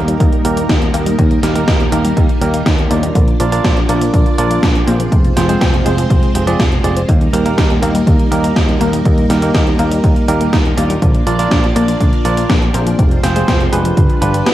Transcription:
Already playing: D#2 G3 A#3 D#4 G4 A#4
0.08 G3, closed hi-hat
0.20 D#2 D#3, kick, closed hi-hat
0.33 closed hi-hat
0.45 D#2 G3 A#3 D#4 G4 A#4, closed hi-hat
0.57 A#3, closed hi-hat
0.69 D#2 D#4, kick, snare, closed hi-hat
0.82 closed hi-hat
0.94 D#2 A#3 D#4 G4 A#4, closed hi-hat
1.06 G3, closed hi-hat
1.19 D#2 D#3, kick, closed hi-hat
1.31 closed hi-hat
1.43 D#2 G3 A#3 D#4 G4 A#4, snare, closed hi-hat
1.55 A#3 D#4 G4 A#4, closed hi-hat
1.68 D#2 D#4, kick, snare, closed hi-hat
1.80 closed hi-hat
1.92 D#2 A#3 D#4 G4 A#4, closed hi-hat
2.05 G3, closed hi-hat
2.17 D#2 D#3, kick, closed hi-hat
2.29 closed hi-hat
2.41 D#2 G3 A#3 D#4 G4 A#4, closed hi-hat
2.54 A#3, closed hi-hat
2.66 D#2 D#4, kick, snare, closed hi-hat
2.78 closed hi-hat
2.91 D#2 A#3 D4 F4 A#4 D5, closed hi-hat
3.03 G3, closed hi-hat
3.15 A#1 D3 A#3 D4 F4 D5, kick, closed hi-hat
3.28 closed hi-hat
3.40 A#1 F3 D4 F4 A#4 D5, closed hi-hat
3.52 A#3 D4 F4 A#4 D5, closed hi-hat
3.64 A#1 D4, kick, snare, closed hi-hat
3.77 closed hi-hat
3.89 A#1 A#3 D4 F4 A#4 D5, closed hi-hat
4.01 F3, closed hi-hat
4.14 A#1 D3, kick, closed hi-hat
4.26 closed hi-hat
4.38 A#1 F3 D4 F4 A#4 D5, closed hi-hat
4.51 A#3, closed hi-hat
4.63 A#1 D4, kick, snare, closed hi-hat
4.75 closed hi-hat
4.87 A#1 A#3 C4 F4 G#4 C5, closed hi-hat
5.00 F3, closed hi-hat
5.12 F1 C3 G#3 C4 C5, kick, closed hi-hat
5.25 closed hi-hat
5.37 F1 F3 C4 F4 G#4 C5, snare, closed hi-hat
5.49 G#3 C4 F4 G#4 C5, closed hi-hat
5.61 F1 C4, kick, snare, closed hi-hat
5.74 closed hi-hat
5.86 F1 G#3 C4 F4 G#4 C5, closed hi-hat
5.98 F3, closed hi-hat
6.10 F1 C3, kick, closed hi-hat
6.23 closed hi-hat
6.35 F1 C3 C4 F4 G#4 C5, closed hi-hat
6.47 F3 C4 F4 G#4 D5, closed hi-hat
6.59 F1 F3, kick, snare, closed hi-hat
6.72 closed hi-hat
6.84 F1 G#3 C4 F4 G#4 D5, closed hi-hat
6.96 C5, closed hi-hat
7.09 D#2 D#3 G3 A#3 D#4 A#4, kick, closed hi-hat
7.21 closed hi-hat
7.33 D#2 G3 A#3 D#4 G4 A#4, closed hi-hat
7.45 A#3 D#4 G4 A#4, closed hi-hat
7.58 D#2 D#4, kick, snare, closed hi-hat
7.70 closed hi-hat
7.82 D#2 A#3 D#4 G4 A#4, closed hi-hat
7.95 G3, closed hi-hat
8.07 D#2 D#3, kick, closed hi-hat
8.19 closed hi-hat
8.32 D#2 G3 A#3 D#4 G4 A#4, closed hi-hat
8.44 A#3, closed hi-hat
8.56 D#2 D#4, kick, snare, closed hi-hat
8.69 closed hi-hat
8.81 D#2 A#3 D#4 G4 A#4, closed hi-hat
8.93 G3, closed hi-hat
9.05 D#2 D#3, kick, closed hi-hat
9.18 closed hi-hat
9.30 D#2 G3 A#3 D#4 G4 A#4, snare, closed hi-hat
9.42 A#3 D#4 G4 A#4, closed hi-hat
9.55 D#2 D#4, kick, snare, closed hi-hat
9.67 closed hi-hat
9.79 D#2 A#3 D#4 G4 A#4, closed hi-hat
9.91 G3, closed hi-hat
10.04 D#2 D#3, kick, closed hi-hat
10.16 closed hi-hat
10.28 D#2 G3 A#3 D#4 G4 A#4, closed hi-hat
10.41 A#3, closed hi-hat
10.53 D#2 D#4, kick, snare, closed hi-hat
10.65 closed hi-hat
10.77 D#2 A#3 D4 F4 A#4 D5, closed hi-hat
10.90 G3, closed hi-hat
11.02 A#1 D3 A#3 D4 F4 D5, kick, closed hi-hat
11.15 closed hi-hat
11.27 A#1 F3 D4 F4 A#4 D5, closed hi-hat
11.39 A#3 D4 F4 A#4 D5, closed hi-hat
11.51 A#1 D4, kick, snare, closed hi-hat
11.64 closed hi-hat
11.76 A#1 A#3 D4 F4 A#4 D5, closed hi-hat
11.88 F3, closed hi-hat
12.00 A#1 D3, kick, closed hi-hat
12.13 closed hi-hat
12.25 A#1 F3 D4 F4 A#4 D5, closed hi-hat
12.37 A#3, closed hi-hat
12.50 A#1 D4, kick, snare, closed hi-hat
12.62 closed hi-hat
12.74 A#1 A#3 C4 F4 G#4 C5, closed hi-hat
12.87 F3, closed hi-hat
12.99 F1 C3 G#3 C4 C5, kick, closed hi-hat
13.11 closed hi-hat
13.23 F1 F3 C4 F4 G#4 C5, snare, closed hi-hat
13.36 G#3 C4 F4 G#4 C5, closed hi-hat
13.48 F1 C4, kick, snare, closed hi-hat
13.60 closed hi-hat
13.73 F1 G#3 D4 F4 G4 B4, closed hi-hat
13.85 F3, closed hi-hat
13.97 G1 D3 G3 D4 B4, kick, closed hi-hat
14.10 closed hi-hat
14.22 G1 F3 D4 F4 G4 B4, closed hi-hat
14.34 G3, closed hi-hat
14.46 B3, snare, closed hi-hat

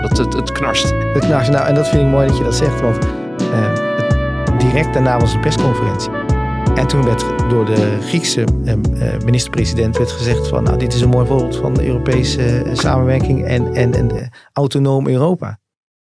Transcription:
Already playing: B2 A3 C#4 D4 F#4
0.10 B1 B2 D3 A3 B3 C#4 D4 E4 B4, kick, closed hi-hat
0.15 E4
0.47 C#5, closed hi-hat
0.84 A1, kick, closed hi-hat
1.19 B2 F#3 A3 C#4 D4 E4 B4 E5, snare, closed hi-hat
1.24 F#4
1.58 closed hi-hat
1.93 C2, kick, closed hi-hat
2.28 B1 B2 A3 C#4 D4 B4, kick, closed hi-hat
2.33 F#4
2.59 D5
2.65 C#5, closed hi-hat
3.02 muted fingered electric bass stroke, kick, closed hi-hat
3.38 B2 A3 B3 D4 D5, snare, closed hi-hat
3.42 F#4
3.76 closed hi-hat
4.11 C2, kick, closed hi-hat
4.47 B1 B2 A3 C#4 D4 A4, kick, closed hi-hat
4.51 F4
4.58 F#4
4.83 closed hi-hat
5.20 A1, kick, closed hi-hat
5.56 B2 F#3 A3 C#4 D4 E4 F#4 A4 B4, snare, closed hi-hat
5.95 closed hi-hat
6.13 D5
6.29 C2 A4, kick, closed hi-hat
6.65 B1 B2 A3 C#4 D4 B4, kick, closed hi-hat
6.70 F#4
7.03 closed hi-hat
7.39 muted fingered electric bass stroke, kick, closed hi-hat
7.75 B2 A3 C#4 D4, snare, closed hi-hat
7.80 F#4
8.13 closed hi-hat
8.48 C2, kick, closed hi-hat
8.84 B1 B2 D3 A3 C#4 A4 C#5, kick, closed hi-hat
9.21 closed hi-hat
9.58 E2, kick, closed hi-hat
9.95 B4, cross-stick, closed hi-hat
10.30 D2 A4, closed hi-hat
10.66 C2 F#4, kick, closed hi-hat
11.02 B1 D3 A3 C#4 F#4, kick, closed hi-hat
11.39 E4, closed hi-hat
11.75 C#2 D4, kick, closed hi-hat
12.12 D2 C#4, cross-stick, closed hi-hat
12.49 D4, closed hi-hat
12.68 E4
12.84 F2 D4, kick, closed hi-hat
13.20 E1 E3 F#3 G3 D4 F#4 F#5, kick, closed hi-hat
13.57 A4, closed hi-hat
13.78 G4
13.94 A1 B4, kick, closed hi-hat

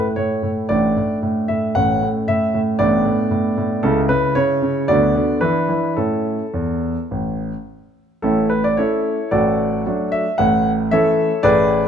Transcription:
Already playing: A2 A3 E4
0.16 A2 C#5
0.43 A2
0.69 A1 A2 A3 D4 D5
0.97 A2
1.23 A2
1.48 A2 E5
1.75 A1 A2 A3 C#4 F#5
2.02 A2
2.28 A2 E5
2.54 A2
2.79 A1 A2 B3 D4 D5
3.05 A2
3.31 A2
3.58 A2
3.83 C#2 C#3 C#4 E4 A4
4.09 C#3 B4
4.35 C#3 C#5
4.62 C#3
4.88 D2 D3 B3 F#4 D5
5.15 D3
5.41 E3 D4 E4 B4
5.69 E3
5.97 A2 C#4 E4 A4
6.54 E2
7.11 A1
8.22 A1 A2 C#4 E4 A4
8.49 B4
8.64 D5
8.77 A3 C#4 E4 A4 C#5
9.31 A1 A2 F#4 A4 D5
9.86 F#3 A3 D4
10.12 E5
10.38 A1 A2 F#5
10.91 E3 A3 C#4 A4 C#5 E5
11.43 A1 A2 G#4 B4 D5

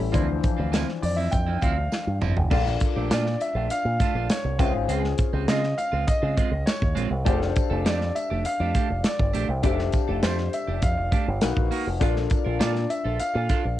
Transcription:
Already playing: G3 C#4 E4 A4
0.00 A1
0.12 D2 E3 F3 C4 D4 E4 C5, kick, closed hi-hat, tambourine
0.27 muted clean electric guitar stroke
0.42 muted clean electric guitar stroke, kick, closed hi-hat, tambourine
0.57 D2 F3 C4 F4
0.72 F3 C4 E4, snare, closed hi-hat, tambourine
0.88 muted clean electric guitar stroke, snare
1.02 F2 D5, muted clean electric guitar stroke, open hi-hat, tambourine
1.16 F3 C4 E4 E5
1.31 F2 G5, muted clean electric guitar stroke, kick, closed hi-hat, tambourine
1.46 F3 C4 E4
1.61 D2 F3 C4 E4 F5, kick, closed hi-hat, tambourine
1.77 muted clean electric guitar stroke
1.92 muted clean electric guitar stroke, snare, tambourine
2.06 G2, muted clean electric guitar stroke
2.21 G1 F3 C4 E4, mid tom, tambourine
2.36 F1, muted clean electric guitar stroke, floor tom
2.50 A#1 A3 D4 F4 A4 A#4 F5, kick, crash
2.66 muted clean electric guitar stroke, snare
2.80 muted clean electric guitar stroke, kick, closed hi-hat, tambourine
2.96 A#1 A3 D4 G4
3.10 A#2 A3 D4 F4 D5, snare, closed hi-hat, tambourine
3.25 muted clean electric guitar stroke, snare
3.40 E5, muted clean electric guitar stroke, closed hi-hat, tambourine
3.55 A#1 A3 D4 F4
3.70 F5, muted fingered electric bass stroke, muted clean electric guitar stroke, closed hi-hat, tambourine
3.85 A#2, muted clean electric guitar stroke
4.00 A3 D4 F4, kick, closed hi-hat, tambourine
4.15 A#1 A3 D4 F4
4.30 C#5, snare, closed hi-hat, tambourine
4.44 C2, muted clean electric guitar stroke
4.59 C#2 G#3 C4 C#4 F4 G#4 C5 E5, kick, closed hi-hat, tambourine
4.67 F5
4.74 G#1, muted clean electric guitar stroke
4.88 C#2 G#3 C4 F4, closed hi-hat, tambourine
5.03 muted clean electric guitar stroke, snare
5.18 muted clean electric guitar stroke, kick, closed hi-hat, tambourine
5.33 C#2 G#3 C4 G4
5.48 C#3 G#3 C4 F4 D#5, snare, closed hi-hat, tambourine
5.63 muted clean electric guitar stroke, snare
5.78 F5, muted clean electric guitar stroke, closed hi-hat, tambourine
5.92 C#2 G#3 C4 F4
6.07 D#5, muted clean electric guitar stroke, muted fingered electric bass stroke, kick, closed hi-hat, tambourine
6.22 C#3 G#3 C4 F4
6.37 G#3 C4 F4, kick, closed hi-hat
6.51 C#2, muted clean electric guitar stroke
6.66 C#5, snare, closed hi-hat, tambourine
6.81 D#2, muted clean electric guitar stroke, kick
6.95 A#1 G#3 C4 F4, closed hi-hat, tambourine
7.10 C2, muted clean electric guitar stroke
7.25 F1 A3 D4 G4 G#4 C5 F5, kick, closed hi-hat
7.33 A4
7.40 muted clean electric guitar stroke, snare
7.55 muted clean electric guitar stroke, kick, closed hi-hat, tambourine
7.70 F1 A3 D4 A4
7.85 F2 A3 D4 G4 D5, snare, closed hi-hat, tambourine
8.01 muted clean electric guitar stroke, snare
8.15 E5, muted clean electric guitar stroke, closed hi-hat, tambourine
8.30 F1 A3 D4 G4
8.45 F5, muted clean electric guitar stroke, muted fingered electric bass stroke, closed hi-hat, tambourine
8.60 F2 A3 D4 G4
8.75 A3 D4 G4, kick, closed hi-hat
8.89 F1, muted clean electric guitar stroke
9.04 D5, snare, closed hi-hat, tambourine
9.19 G1, muted clean electric guitar stroke, kick
9.33 A#1 A3 D4 G4, closed hi-hat, tambourine
9.49 C2, muted clean electric guitar stroke
9.63 F1 A3 D4 G4 A4 C5 E5, kick, closed hi-hat, tambourine
9.72 F5
9.79 muted clean electric guitar stroke, snare
9.93 muted clean electric guitar stroke, kick, closed hi-hat, tambourine
10.08 F1 A3 D4 A4
10.23 F2 A3 D4 G4 C5, snare, closed hi-hat, tambourine
10.38 muted clean electric guitar stroke, snare
10.53 E5, muted clean electric guitar stroke, closed hi-hat, tambourine
10.67 F1 A3 D4 G4
10.82 F2 F5, muted clean electric guitar stroke, kick, closed hi-hat, tambourine
10.98 F1, muted clean electric guitar stroke
11.12 A3 D4 G4, kick, closed hi-hat, tambourine
11.26 G1, muted clean electric guitar stroke
11.41 B1 D#4 F#4 A#4 B4 F#5, snare, closed hi-hat, tambourine
11.56 A#1, muted clean electric guitar stroke, kick
11.71 A#3 D#4 F#4, open hi-hat, tambourine
11.86 F1, muted clean electric guitar stroke
12.00 A#1 D4 F4 A4 A#4 F5, kick, closed hi-hat, tambourine
12.16 muted clean electric guitar stroke, snare
12.30 muted clean electric guitar stroke, kick, closed hi-hat, tambourine
12.45 A#1 D4 F4 A#4
12.59 A#2 D4 F4 A4 D5, snare, closed hi-hat, tambourine
12.75 muted clean electric guitar stroke, snare
12.89 E5, muted clean electric guitar stroke, closed hi-hat, tambourine
13.05 A#1 D4 F4 A4
13.19 F5, muted clean electric guitar stroke, muted fingered electric bass stroke, closed hi-hat, tambourine
13.34 A#2 D4 F4 A4
13.49 D4 F4 A4, kick, closed hi-hat, tambourine
13.64 A#1, muted clean electric guitar stroke

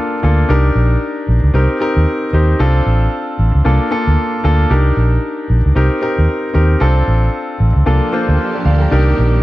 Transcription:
Already playing: A#3 D4 F4 A4
0.23 D2 A#3 D4 F4 A4
0.49 C2 D4 D#4 G4 A#4
0.75 A#1
1.28 A#1
1.44 C#2
1.54 C2 C4 D#4 G4 A#4
1.80 C4 D#4 G4 A#4
1.97 D#2
2.33 D#2 C4 D#4 G4 C5
2.59 C2 C4 D4 F4 A4
2.86 A1
3.39 A1
3.55 C#2
3.65 C2 A#3 D4 F4 A4
3.91 A#3 D4 F4 A4
4.07 D2
4.44 D2 A#3 D4 F4 A4
4.70 C2 D4 D#4 G4 A#4
4.97 A#1
5.50 A#1
5.66 C#2
5.75 C2 C4 D#4 G4 A#4
6.01 C4 D#4 G4 A#4
6.18 D#2
6.53 D#2 C4 D#4 G4 A#4
6.80 C2 C4 D4 F4 A4
7.08 A1
7.60 A1
7.76 C#2
7.86 C2 F3 A#3 D4 F4 G4 A4
8.12 A#3 D4 F4 C5
8.29 D2
8.55 A#4 D5
8.65 D2 D5 F5
8.81 G5 A#5
8.91 C2 D#3 G3 C4 D4 D#4 G4 A#4
9.19 A#1

